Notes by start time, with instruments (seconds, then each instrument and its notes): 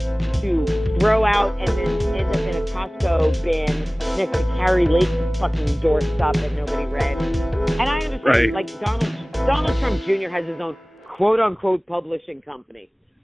Already playing: sub bass A1, upright piano C4 E4 A4 B4 C5
0.00 closed hi-hat
0.20 snare
0.34 kick, closed hi-hat
0.56 soft synth lead A4
0.67 sub bass A1, snare, closed hi-hat
0.86 kick
1.00 snare, closed hi-hat
1.33 sub bass E1, upright piano C4 E4 A4 B4, closed hi-hat
1.66 upright piano A3 C4 E4 B4, soft synth lead G#4, kick, closed hi-hat
1.86 snare
2.00 kick, closed hi-hat
2.18 upright piano C4 E4 A4 B4, soft synth lead A4, kick
2.33 snare, closed hi-hat
2.52 closed hi-hat
2.67 closed hi-hat
3.00 sub bass D2, soft synth lead C5, kick, closed hi-hat
3.20 snare
3.33 sub bass E1, closed hi-hat
3.53 closed hi-hat
3.67 snare, closed hi-hat
3.86 closed hi-hat
4.00 upright piano C4 E4 A4 B4, open hi-hat
4.19 closed hi-hat
4.33 sub bass A1, upright piano C4 E4 A4 B4, soft synth lead B4, kick, closed hi-hat
4.67 closed hi-hat
4.85 upright piano C4 E4 A4 B4, soft synth lead B4, kick
5.01 snare, closed hi-hat
5.34 closed hi-hat
5.53 snare
5.67 kick, closed hi-hat
5.88 soft synth lead G#4
6.00 sub bass A1, snare, closed hi-hat
6.19 kick
6.34 snare, closed hi-hat
6.67 sub bass E1, upright piano C4 E4 A4 B4, closed hi-hat
6.99 upright piano C4 E4 A4 B4, soft synth lead E4, kick, closed hi-hat
7.20 snare
7.34 kick, closed hi-hat
7.52 upright piano C4 E4 A4 B4, soft synth lead G#4, kick
7.67 snare, closed hi-hat
7.86 closed hi-hat
8.01 closed hi-hat
8.34 soft synth lead E4, kick, closed hi-hat
8.68 closed hi-hat
8.86 kick, closed hi-hat
9.01 snare, closed hi-hat
9.33 sub bass A1, upright piano C4 E4 A4 B4, closed hi-hat
9.54 snare
9.65 sub bass A1, upright piano C4 E4 A4, kick, crash
9.69 soft synth lead E4, upright piano B4